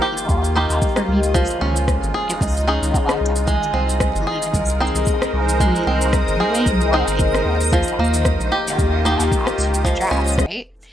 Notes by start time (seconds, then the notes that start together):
Already playing: D#3 F3 A#3 G4 D#5 G5 D#6
0.02 G4
0.13 F4
0.17 shaker
0.29 D#2, kick, shaker
0.44 shaker
0.54 A#3 D#4 G4 D#5
0.70 D#2, shaker
0.82 kick, shaker
0.96 cross-stick, shaker
1.08 C#2 G4
1.23 shaker
1.34 C#3 F3, kick, shaker
1.50 shaker
1.60 C#2 G#3 C#4 G#5
1.76 shaker
1.88 kick, cross-stick, shaker
2.03 G#1, shaker
2.14 G#4
2.30 D#4, shaker
2.41 C#2 D#5, kick, shaker
2.57 shaker
2.67 C#4 D#4 G#4
2.82 C#2, shaker
2.94 G#4, kick, shaker
3.09 cross-stick, shaker
3.21 C2
3.36 shaker
3.47 G#3 G#5, kick, shaker
3.63 shaker
3.73 C2 C4
3.90 shaker
4.00 kick, cross-stick, shaker
4.15 G1, shaker
4.27 G#4 D#5
4.42 shaker
4.54 C2 A#4, kick, shaker
4.69 shaker
4.80 C4 D#4 G#4
4.95 C2, shaker
5.07 kick, shaker
5.22 cross-stick, shaker
5.33 C2 G#5
5.40 C5
5.49 shaker
5.60 G#3, kick, shaker
5.76 shaker
5.87 C2 C4
6.02 shaker
6.13 D#5, kick, cross-stick, shaker
6.28 G1, shaker
6.40 G#4
6.55 shaker
6.66 C2 G#4, kick, shaker
6.81 shaker
6.92 C4 D#4 G#4 C5
7.07 G1, shaker
7.19 A#4, kick, shaker
7.34 cross-stick, shaker
7.45 D#2 G#4
7.61 shaker
7.71 D#3 F3, kick, shaker
7.87 shaker
7.99 D#2 A#3 D#5
8.14 shaker
8.25 kick, cross-stick, shaker
8.40 A#1, shaker
8.46 A#3
8.51 G4
8.68 F4 G4, shaker
8.79 D#2, kick, shaker
9.04 A#3 D#4 G4 G5, shaker
9.20 D#2, shaker
9.32 kick, shaker
9.47 cross-stick, shaker
9.58 C#2
9.74 shaker
9.84 C#3 F3 D#5, kick, shaker
10.01 shaker
10.04 shaker
10.06 shaker
10.09 C#2 C#4, shaker
10.20 G#3, shaker
10.24 shaker
10.28 shaker
10.38 G#4, kick, cross-stick, shaker